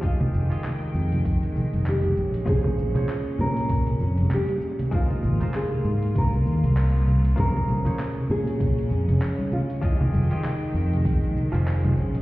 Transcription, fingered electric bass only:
X:1
M:4/4
L:1/16
Q:"Swing 16ths" 1/4=98
K:Bbdor
V:1 name="Fingered electric bass" clef=bass
z2 F,,, z3 F,,3 B,,, z F,,,3 B,,, z | B,,,2 B,,, z3 B,,4 F,, F,,, z4 | z2 A,,, z3 A,,3 C,, E,, C,,4- C,, | B,,,2 B,,, z3 B,,4 F,, F,,, z4 |
z2 F,,, z3 F,,3 B,,, z F,,,3 B,,, z |]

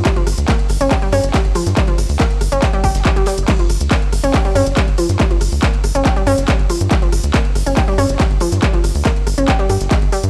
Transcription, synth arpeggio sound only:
X:1
M:4/4
L:1/16
Q:1/4=140
K:none
V:1 name="Synth arpeggio sound" clef=bass
G, F, z2 _B, z2 ^C G G, C z G, z F, z | G, F, z2 _B, z2 ^C G G, G z G, G, G, z | G, F, z2 _B, z2 ^C G G, C z G, z F, z | G, F, z2 _B, z2 ^C G G, C z G, z F, z |
G, F, z2 _B, z2 ^C G G, C z G, z F, z | G, F, z2 _B, z2 ^C G G, G, z _A, z G, z |]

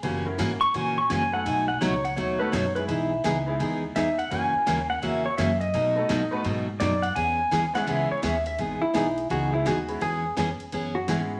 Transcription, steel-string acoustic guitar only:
X:1
M:4/4
L:1/16
Q:"Swing" 1/4=168
K:E
V:1 name="Steel-string acoustic guitar"
[C,E,^A,CF]2 z2 [C,E,A,CF] z3 [C,E,A,CF]2 z2 [C,E,A,CF] z3 | [B,,F,A,DF]2 z2 [B,,F,A,DF] z3 [B,,F,A,DF]2 z2 [B,,F,A,DF] z3 | [E,B,DG]2 z2 [E,B,DG] z3 [E,B,DG]2 z2 [E,B,DG] z3 | [C,E,^A,CF]2 z2 [C,E,A,CF] z3 [C,E,A,CF]2 z2 [C,E,A,CF] z3 |
[B,,F,A,DF]2 z2 [B,,F,A,DF] z3 [B,,F,A,DF]2 z2 [B,,F,A,DF] z3 | [E,B,CG]2 z2 [E,B,CG] z3 [E,B,CG]2 z2 [E,B,CG] z3 | [E,B,DG]2 z2 [E,B,DG] z3 [E,B,DG]2 z2 [E,B,DG] z3 | [E,B,CG]2 z2 [E,B,CG] z3 [E,B,CG]2 z2 [E,B,CG] z3 |]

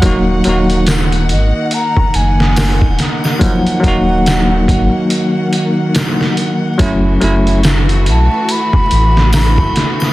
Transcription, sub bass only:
X:1
M:4/4
L:1/16
Q:"Swing 16ths" 1/4=71
K:Gb
V:1 name="Sub bass" clef=bass
E,,,2 E,,,4 A,,, z3 G,,,3 E,,, z2 | z2 E,,,4 A,,, z8 z | G,,,2 G,,,4 C,, z3 =A,,,3 G,,, z2 |]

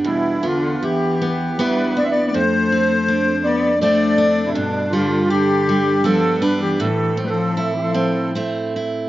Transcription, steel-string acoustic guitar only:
X:1
M:3/4
L:1/8
Q:1/4=80
K:Am
V:1 name="Steel-string acoustic guitar"
E,, B, E B, [B,DE] E | F,, C D2 [A,CD] D | G,, G, D G, [G,B,D] D | A,, C E C [A,CE] E |]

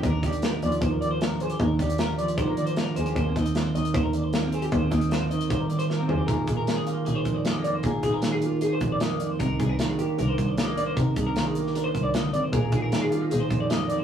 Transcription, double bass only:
X:1
M:4/4
L:1/8
Q:1/4=154
K:Bbmix
V:1 name="Double bass" clef=bass
E,, E,,2 E,, E,,4 | E,, E,,3 E,3 E,, | E,, E,,2 E,, E,,4 | E,, E,,3 E,3 E,, |
B,,, B,,, z2 B,,, B,,,3 | B,, B,,,4 B,,, z2 | C,, C,, z2 C,, C,,3 | C, C,,4 C,, z2 |
B,,, B,,, z2 B,,, B,,,3 |]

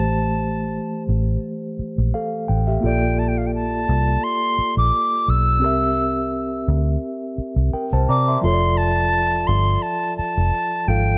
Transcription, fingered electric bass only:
X:1
M:4/4
L:1/16
Q:"Swing 16ths" 1/4=86
K:F
V:1 name="Fingered electric bass" clef=bass
A,,,6 A,,,2 z3 B,,, z2 A,,,2 | B,,,6 C,,2 z3 B,,, z2 =B,,,2 | C,,6 D,,2 z3 C,, z C,, C,2 | F,,,6 G,,,2 z3 F,,, z2 _A,,,2 |]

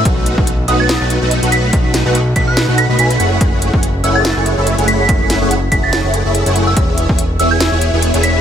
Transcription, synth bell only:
X:1
M:4/4
L:1/16
Q:"Swing 16ths" 1/4=143
K:F#dor
V:1 name="Synth bell"
z6 d' a' z6 b' z | z6 b' f' z2 b' z b'2 z2 | z6 e' a' z6 b' z | b' z4 z b' a' a' z6 e' |
z6 e' g' z6 b' z |]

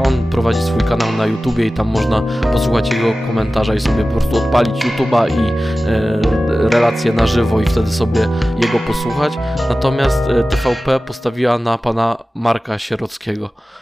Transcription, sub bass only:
X:1
M:4/4
L:1/16
Q:"Swing 16ths" 1/4=63
K:Elyd
V:1 name="Sub bass" clef=bass
E,,3 B,,, z2 B,,, B,,, =C,, _B,,, B,,,2 z2 B,,,2 | C,,3 D,, z2 D,,3 D,, D,,2 z2 E,,2 | E,,3 B,,, z2 B,,, B,,, =C,, _B,,, B,,,2 z4 |]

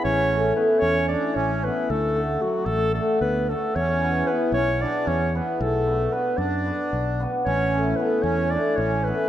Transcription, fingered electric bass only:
X:1
M:7/8
L:1/8
Q:1/4=113
K:A
V:1 name="Fingered electric bass" clef=bass
A,,,3 E,,2 A,,,2 | D,,3 A,,,2 D,,2 | E,,3 B,,,2 E,,2 | B,,,3 F,,2 B,,,2 |
A,,,3 E,,2 A,,,2 |]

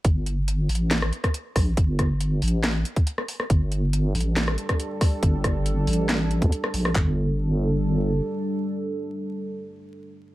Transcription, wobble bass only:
X:1
M:4/4
L:1/16
Q:1/4=139
K:Cmix
V:1 name="Wobble bass" clef=bass
G,,,6 A,,,4 z4 B,,,2 | G,,,6 A,,,4 z6 | G,,,6 A,,,4 z6 | G,,,6 A,,,4- A,,, E,, z2 B,,,2 |
G,,,12 z4 | z16 |]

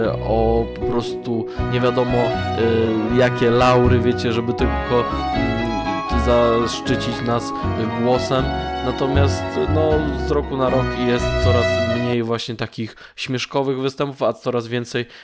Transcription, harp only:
X:1
M:6/8
L:1/8
Q:3/8=79
K:B
V:1 name="Harp"
z6 | f b d' f' f b | f b d' f' f b | g c' e' g' g c' |
g c' e' g' g c' | f a e' f' f a | f a e' f' f a | f b d' f' f b |]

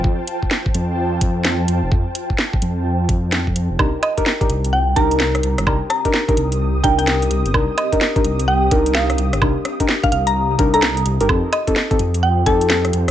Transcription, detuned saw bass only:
X:1
M:4/4
L:1/16
Q:"Swing 16ths" 1/4=128
K:Cdor
V:1 name="Detuned saw bass" clef=bass
F,, z4 z F,,4 F,,4 F,, F,,, | F,, z4 z F,,4 F,,4 F,, F,,, | C,, z4 z C,,4 C,,4 C,, G,,, | C,, z4 z C,,4 C,,4 C,, G,,, |
C,, z4 z C,,4 C,,4 C,, G,,, | C,, z4 z C,,4 C,,4 C,, G,,, | F,, z4 z F,,4 F,,4 F,, z |]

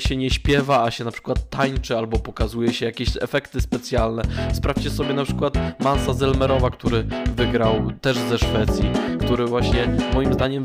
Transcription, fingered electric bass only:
X:1
M:4/4
L:1/16
Q:1/4=115
K:Emix
V:1 name="Fingered electric bass" clef=bass
z16 | z16 | E,,,3 z G,,,2 z2 B,,, z E,, z2 E,,, E,,, ^D,,, | E,,,3 z G,,,2 z2 G,,, z B,,, B,,, z4 |
E,,,2 z B,,, z2 G,,, z2 =G,,, z ^G,,, z2 E,,, ^D,,, |]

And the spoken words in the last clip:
się nie śpiewa, a się na przykład tańczy albo pokazuje się jakieś efekty specjalne. Sprawdźcie sobie na przykład Mansa Zelmerowa, który wygrał też ze Szwecji, który właśnie moim zdaniem